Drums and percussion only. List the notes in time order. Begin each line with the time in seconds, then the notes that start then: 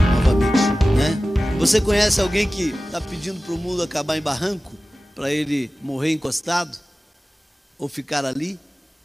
0.25 kick, closed hi-hat
0.40 closed hi-hat
0.54 snare
0.81 kick, closed hi-hat
0.96 closed hi-hat
1.09 closed hi-hat
1.24 closed hi-hat
1.36 kick, closed hi-hat
1.50 closed hi-hat
1.63 snare
1.78 kick, closed hi-hat
1.90 kick, closed hi-hat
2.06 closed hi-hat
2.17 kick, closed hi-hat
2.33 closed hi-hat
2.45 kick, closed hi-hat
2.60 closed hi-hat
2.73 snare
2.88 closed hi-hat
3.00 kick, closed hi-hat
3.15 closed hi-hat
3.28 closed hi-hat
3.44 closed hi-hat
3.56 kick, closed hi-hat
3.70 closed hi-hat
3.83 snare
3.98 snare, closed hi-hat
4.10 closed hi-hat
4.25 closed hi-hat
4.37 kick, closed hi-hat
4.53 closed hi-hat
4.65 kick, closed hi-hat
4.79 closed hi-hat
4.93 snare
5.20 kick, open hi-hat
5.35 closed hi-hat
5.48 snare
5.64 snare
5.76 snare
5.91 snare
6.03 snare
6.19 snare
6.30 snare
6.46 snare